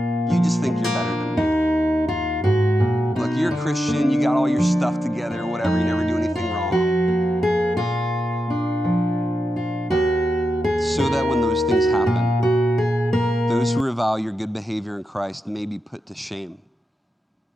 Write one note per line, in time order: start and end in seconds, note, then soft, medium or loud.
0.00 1.37 A#2 medium
0.00 0.83 A#3 soft
0.00 1.33 F4 medium
0.30 1.33 F3 medium
0.65 0.84 G#3 soft
0.84 1.38 A#3 soft
1.02 1.33 D4 soft
1.37 2.44 D#2 medium
1.37 2.08 D#4 medium
2.08 2.43 F4 medium
2.44 2.80 G#2 medium
2.44 3.15 F#4 medium
2.80 3.15 A#2 medium
3.15 3.51 B2 soft
3.15 3.51 D#4 medium
3.51 5.60 D3 medium
3.51 5.64 D4 medium
3.88 5.60 A#3 soft
4.58 5.67 F3 medium
5.31 5.64 F4 soft
5.64 7.73 F2 medium
5.64 6.35 D#4 medium
6.35 6.70 F4 medium
6.71 7.73 F3 medium
6.71 7.42 F#4 medium
7.08 8.50 A#3 soft
7.43 7.76 G#4 loud
7.77 9.92 A#2 medium
7.77 9.55 F4 medium
8.50 9.88 D4 soft
8.84 9.87 F3 soft
9.56 9.87 F4 soft
9.90 12.05 D#2 medium
9.90 10.62 F#4 medium
10.64 10.99 G#4 medium
10.99 12.06 D#3 medium
10.99 11.70 A#4 medium
11.71 12.06 F#4 loud
12.06 13.80 A#2 medium
12.06 12.42 F4 medium
12.43 12.77 F#4 medium
12.78 13.12 G#4 medium
13.13 13.80 A#3 medium
13.13 13.80 A#4 loud